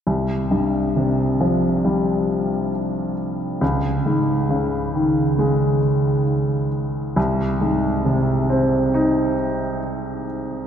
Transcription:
\new Staff \with { instrumentName = "Grand piano" } { \clef bass \time 4/4 \key c \phrygian \tempo 4 = 68 c,8 g,8 c8 f8 g2 | des,8 aes,8 des8 ees8 aes2 | c,8 aes,8 c8 c'8 ees'2 | }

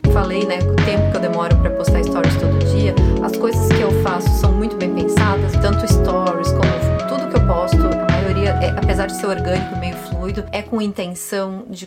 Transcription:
<<
  \new Staff \with { instrumentName = "Soft synth lead" } { \time 4/4 \key fis \dorian \tempo 4 = 82 cis''4 dis''8 e''8 cis''4. b'8 | a'4. gis'2 e''8 | cis''4 dis''8 e''8 e''4. fis''8 | fis''4. e''2 r8 | }
  \new Staff \with { instrumentName = "FM electric piano" } { \time 4/4 \key fis \dorian <fis a cis' e' gis'>2~ <fis a cis' e' gis'>8 <fis a cis' e' gis'>8 r4 | <fis a cis' e' fis'>2~ <fis a cis' e' fis'>8 <fis a cis' e' gis'>8 r4 | <fis b e' fis' gis'>2~ <fis b e' fis' gis'>8 <fis b dis' e' gis'>8 r4 | <fis b e' fis' gis'>2~ <fis b e' fis' gis'>8 <fis b dis' e' gis'>8 r4 | }
  \new Staff \with { instrumentName = "Fretless electric bass" } { \clef bass \time 4/4 \key fis \dorian fis,,16 r8 fis,,16 r16 fis,,16 r8 e,16 r8. fis,,16 fis,,8 r16 | fis,,16 r8 fis,,16 r16 fis,,16 r4. fis,16 fis,,16 e,,16 r16 | e,,16 r8 e,,16 r16 e,,16 r8 b,,16 r8. e,,16 e,,8 r16 | e,,16 r8 e,,16 r16 e,,16 r8 e,,8 r16 e,,16 e,16 r8. | }
  \new DrumStaff \with { instrumentName = "Drums" } \drummode { \time 4/4 <hh bd>16 hh16 hh16 hh16 <hh sn>16 hh16 hh16 hh16 <hh bd>8 <hh bd>16 hh16 <hh sn>8 hh16 hh16 | <hh bd>16 hh16 hh16 hh16 <hh sn>16 hh16 <hh sn>16 <hh bd>16 <hh bd>8 hh16 hh16 <hh sn>8 <hh bd>16 hh16 | <hh bd>16 hh16 hh16 hh16 <hh sn>16 hh16 hh16 hh16 <hh bd>8 <hh bd>16 hh16 <hh sn>8 hh16 hh16 | <hh bd>16 hh16 hh16 hh16 <hh sn>16 hh16 <hh sn>16 <hh bd>16 <hh bd>8 hh16 hh16 <hh sn>8 <hh bd>16 hh16 | }
>>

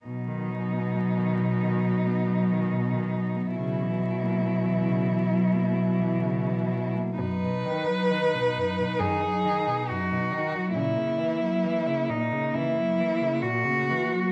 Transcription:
<<
  \new Staff \with { instrumentName = "Cello" } { \time 4/4 \key b \major \tempo 4 = 67 dis'1 | e'1 | b'2 gis'4 fis'4 | e'4. dis'8 e'4 fis'4 | }
  \new Staff \with { instrumentName = "Cello" } { \clef bass \time 4/4 \key b \major b,16 dis16 fis16 b16 fis16 dis16 b,16 dis16 fis16 b16 fis16 dis16 b,16 dis16 fis16 b16 | cis16 e16 fis16 ais16 fis16 e16 cis16 e16 fis16 ais16 fis16 e16 cis16 e16 fis16 ais16 | dis'1 | ais1 | }
  \new Staff \with { instrumentName = "Cello" } { \clef bass \time 4/4 \key b \major fis1 | fis2.~ fis8. r16 | fis,16 b,16 dis16 fis16 dis16 b,16 fis,16 b,16 dis16 fis16 dis16 b,16 fis,16 b,16 dis16 fis16 | ais,16 cis16 e16 fis16 e16 cis16 ais,16 cis16 e16 fis16 e16 cis16 ais,16 cis16 e16 fis16 | }
  \new Staff \with { instrumentName = "Cello" } { \clef bass \time 4/4 \key b \major b,1 | b,1 | b,4 r4 fis,4 r4 | cis4 r4 cis4 r4 | }
>>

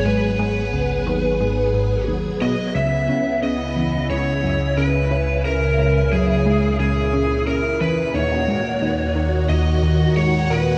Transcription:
<<
  \new Staff \with { instrumentName = "Lead electric guitar" } { \time 4/4 \key cis \dorian \tempo 4 = 89 b'2. r8 dis''8 | e''4 dis''4 cis''4 b'4 | ais'4 gis'4 gis'4 ais'8 b'8 | cis''2 dis''4 cis''8 b'8 | }
  \new Staff \with { instrumentName = "String machine" } { \time 4/4 \key cis \dorian << { <fis gis'>1 | <cis e'>1~ | <cis e'>1 | <dis fis'>1 | } \\ { b1 | b1 | ais,1~ | ais,1 | } >> }
  \new Staff \with { instrumentName = "Synth arpeggio sound" } { \clef bass \time 4/4 \key cis \dorian gis,8 gis,8 cis,8 dis,8 gis,8 gis,8 dis,8 b,8 | cis,8 cis8 cis8 e,8 cis,8 fis,8 cis8 cis8 | cis,8 cis,8 fis,8 gis,8 cis,8 cis8 cis8 e,8 | dis,8 gis,8 dis8 dis8 dis,8 dis,8 gis,8 ais,8 | }
  \new Staff \with { instrumentName = "Synth drone" } { \clef bass \time 4/4 \key cis \dorian gis,,1 | cis,1~ | cis,1 | dis,1 | }
>>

